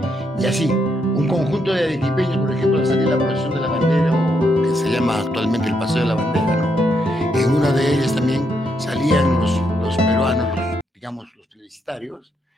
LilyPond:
\new Staff \with { instrumentName = "Nylon-string guitar" } { \time 3/4 \key c \major \tempo 4 = 102 << { d''4 c''4 r4 | r4 g'8 e''16 c''16 d''8 c''8 | b'8 a'8 g'2 | r4 e'16 a'16 c''8 b'8 a'16 f'16 |
g'8 f'8 e'2 | c''4. e''4 f''8 | } \\ { c16 e'16 g16 e'16 g16 c'16 g16 e'16 c'16 e'16 f'16 e'16 | c16 e'16 g16 e'16 g16 c'16 g16 e'16 c'16 e'16 f'16 e'16 | e16 e'16 c'16 e'16 c'16 e'16 c'16 e'16 c'16 e'16 f'16 e'16 | a,16 e'16 e16 e'16 e16 a16 e16 e'16 a16 e'16 f'16 e'16 |
c16 e'16 c'16 e'16 c'16 a16 c'16 e'16 a16 e'16 f'16 e'16 | f,16 e'16 a16 e'16 a16 a'16 a16 e'16 a'16 e'16 f'16 e'16 | } >> }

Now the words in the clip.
Y así, un conjunto de arequipeños, por ejemplo, al salir la procesión de la bandera o lo que se llama actualmente el Paseo de la Bandera, ¿no? En una de ellas también salían los, los peruanos, digamos, los publicitarios,